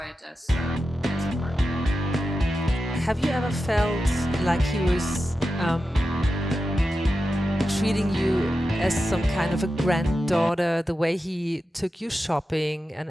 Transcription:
0.49 0.75 E1 medium
0.49 0.75 E2 loud
0.49 kick medium
0.49 closed hi-hat medium
0.76 1.02 E1 medium
0.76 0.98 E2 medium
0.76 closed hi-hat medium
1.03 1.30 G1 medium
1.03 1.31 G2 medium
1.03 snare loud
1.03 closed hi-hat medium
1.31 1.57 E1 medium
1.31 1.53 E2 medium
1.31 closed hi-hat medium
1.59 1.84 E1 loud
1.59 1.85 E2 loud
1.59 kick loud
1.59 closed hi-hat medium
1.86 2.37 G1 loud
1.86 2.40 G2 loud
1.86 kick medium
1.86 closed hi-hat medium
2.13 snare loud
2.13 closed hi-hat medium
2.40 2.66 E2 medium
2.40 2.67 E3 medium
2.40 kick loud
2.40 closed hi-hat medium
2.55 closed hi-hat medium
2.68 2.93 B1 medium
2.68 2.95 B2 loud
2.68 kick loud
2.68 closed hi-hat medium
2.95 3.21 E1 medium
2.95 3.17 E2 medium
2.95 closed hi-hat medium
3.23 3.48 E1 medium
3.23 3.49 E2 loud
3.23 snare loud
3.23 closed hi-hat medium
3.50 3.75 E1 medium
3.50 3.72 E2 medium
3.50 closed hi-hat medium
3.64 closed hi-hat medium
3.77 4.03 A#1 medium
3.77 4.04 A#2 loud
3.77 kick loud
3.77 closed hi-hat medium
4.05 4.56 E1 medium
4.05 4.59 E2 medium
4.05 kick loud
4.05 snare soft
4.05 closed hi-hat medium
4.19 closed hi-hat medium
4.33 snare loud
4.33 closed hi-hat medium
4.60 4.85 D2 medium
4.60 4.86 D3 loud
4.60 kick loud
4.60 closed hi-hat medium
4.74 closed hi-hat medium
4.87 5.12 E1 medium
4.87 5.14 E2 medium
4.87 kick loud
4.87 closed hi-hat medium
5.14 5.39 E1 medium
5.14 5.36 E2 medium
5.14 closed hi-hat medium
5.41 5.66 G1 medium
5.41 5.68 G2 loud
5.41 snare loud
5.41 closed hi-hat medium
5.69 5.94 E1 medium
5.69 5.90 E2 medium
5.69 closed hi-hat medium
5.95 6.21 E1 loud
5.95 6.22 E2 loud
5.95 kick loud
5.95 closed hi-hat medium
6.23 6.74 G1 loud
6.23 6.77 G2 loud
6.23 kick loud
6.23 closed hi-hat medium
6.50 snare loud
6.50 closed hi-hat medium
6.78 7.03 E2 medium
6.78 7.05 E3 medium
6.78 kick loud
6.78 closed hi-hat medium
6.92 closed hi-hat medium
7.05 8.10 G1 medium
7.05 8.14 G2 loud
7.05 kick loud
7.05 closed hi-hat medium
7.32 closed hi-hat medium
7.60 snare loud
7.60 closed hi-hat medium
7.87 closed hi-hat medium
8.01 closed hi-hat medium
8.14 8.65 E1 medium
8.14 8.68 E2 loud
8.14 snare medium
8.42 high tom medium
8.69 9.20 A1 medium
8.69 9.23 A2 medium
8.69 mid tom medium
8.83 mid tom medium
8.97 floor tom loud
9.10 floor tom medium
9.23 9.48 D2 medium
9.23 9.49 D3 medium
9.23 9.49 A3 medium
9.23 9.49 D4 medium
9.23 kick medium
9.23 closed hi-hat medium
9.51 9.75 D2 medium
9.51 9.76 D3 medium
9.51 9.76 A3 medium
9.51 closed hi-hat medium
9.78 10.03 D2 medium
9.78 10.03 D3 medium
9.78 10.03 A3 medium
9.78 snare loud
9.78 closed hi-hat medium
10.05 10.30 D3 medium
10.05 10.31 A3 medium
10.05 kick medium
10.05 closed hi-hat medium
10.32 10.49 A2 medium
10.32 10.49 D3 medium
10.32 10.49 A3 medium
10.32 10.49 D4 medium
10.32 closed hi-hat medium

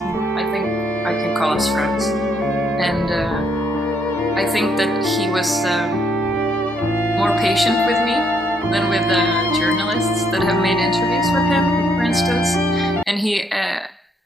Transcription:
0.00 1.51 D2 soft
0.00 0.15 F4 soft
0.00 0.65 A4 medium
0.14 0.92 A3 soft
0.14 0.65 G4 soft
0.64 1.37 A2 soft
0.64 1.56 F4 soft
0.64 1.57 D5 medium
1.09 1.54 A3 soft
1.54 3.27 C#2 soft
1.54 2.01 A4 medium
1.54 3.31 C#5 medium
1.97 2.68 A3 soft
1.97 2.43 G4 soft
2.41 3.14 C#3 soft
2.41 2.90 F4 medium
2.85 3.31 A3 soft
2.85 3.33 E4 medium
3.31 5.00 D2 medium
3.31 4.18 D4 medium
3.31 5.06 A#4 medium
3.74 4.43 D4 soft
4.16 4.87 A2 soft
4.16 4.63 F4 soft
4.60 5.31 D4 soft
4.60 5.06 G4 medium
5.04 5.74 A2 soft
5.04 5.48 F4 medium
5.04 6.34 A4 medium
5.48 6.17 D4 soft
5.48 5.93 F4 medium
5.92 6.62 A2 soft
5.92 6.78 G4 medium
6.35 6.79 D4 soft
6.35 6.80 D5 medium
6.78 8.59 A1 medium
6.78 7.69 F4 medium
6.78 8.63 F5 medium
7.24 7.95 D#4 soft
7.68 8.44 A2 soft
7.68 8.64 A4 medium
8.15 8.92 D#4 soft
8.61 10.34 A1 soft
8.61 9.51 F4 medium
8.61 10.38 C6 medium
9.09 9.78 A2 soft
9.50 9.95 D#4 medium
9.50 10.20 D#4 soft
9.93 10.37 A2 soft
9.93 10.35 F4 medium
10.36 12.07 A#1 medium
10.36 10.81 G4 medium
10.36 12.10 A#5 medium
10.80 11.50 D4 soft
10.80 11.25 F4 medium
11.23 11.93 F2 soft
11.23 11.69 D4 medium
11.67 12.36 D4 soft
11.67 12.12 D#4 medium
12.10 12.80 F2 soft
12.10 12.56 F4 medium
12.10 12.98 G5 medium
12.54 13.03 D4 soft
12.54 12.99 G4 medium
12.96 13.03 F2 soft
12.96 13.03 A4 medium
12.96 13.03 F5 medium

